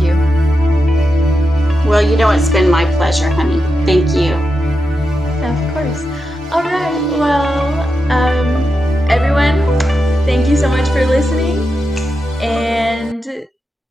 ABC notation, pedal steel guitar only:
X:1
M:4/4
L:1/8
Q:1/4=73
K:D
V:1 name="Pedal steel guitar"
A2 B2 c2 d2 | c2 A4 z2 | B2 c2 d2 e2 | d2 B4 z2 |]